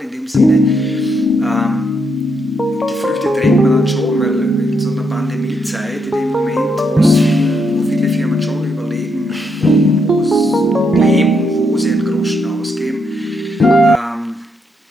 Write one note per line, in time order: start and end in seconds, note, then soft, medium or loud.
0.35 3.41 C#3 medium
0.35 3.42 G#3 medium
0.39 3.43 A#3 medium
0.39 3.44 C4 medium
0.39 3.45 D#4 medium
2.59 2.80 A#4 medium
2.82 3.02 C#5 medium
3.04 3.24 C5 medium
3.26 3.67 G#4 medium
3.44 6.94 D3 medium
3.44 6.95 G#3 medium
3.44 6.96 A#3 medium
3.50 6.97 C4 medium
3.50 3.56 F4 medium
3.58 6.13 G4 medium
6.12 6.33 G#4 medium
6.34 6.55 A#4 medium
6.57 6.77 C5 medium
6.78 7.20 D5 medium
6.97 9.59 D#3 medium
6.97 9.60 G#3 medium
7.01 9.61 A#3 medium
7.01 9.62 C#4 medium
7.05 9.63 F4 medium
9.63 10.96 D#3 medium
9.63 9.71 G3 soft
9.63 10.96 A#3 medium
9.63 10.98 C#4 soft
9.67 10.94 G#3 soft
9.67 10.98 D#4 medium
10.09 10.30 F4 medium
10.31 10.52 G#4 medium
10.53 10.74 A#4 medium
10.75 11.17 C#5 medium
10.93 13.56 F3 medium
10.93 13.57 G#3 medium
10.97 13.58 A#3 medium
10.97 13.59 D#4 medium
11.01 13.60 G4 medium
13.60 13.95 D#3 medium
13.60 13.95 G#3 medium
13.60 13.95 A#3 medium
13.60 13.95 C4 medium
13.60 13.95 F5 loud
13.64 13.69 F#4 medium
13.71 13.95 G4 medium